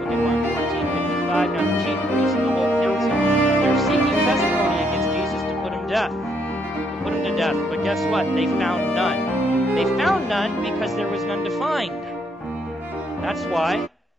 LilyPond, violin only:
\new Staff \with { instrumentName = "Violin" } { \time 6/8 \key ees \major \tempo 4. = 78 bes'8. f''16 ees''8 d''4 d''8 | ees''8 d''8 c''8 bes'4. | d''4 c''8 d''8 ees''8 f''8 | ees''4. r4. |
g'4. bes'4. | bes'4. d''4. | c''4. aes'4. | bes'2~ bes'16 r8. |
r4. d''4. | }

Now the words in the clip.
Look at Mark 14:55. Now the chief priests and the whole council, they're seeking testimony against Jesus to put him death, to put him to death. But guess what? They found none. They found none because there was none to find. That's why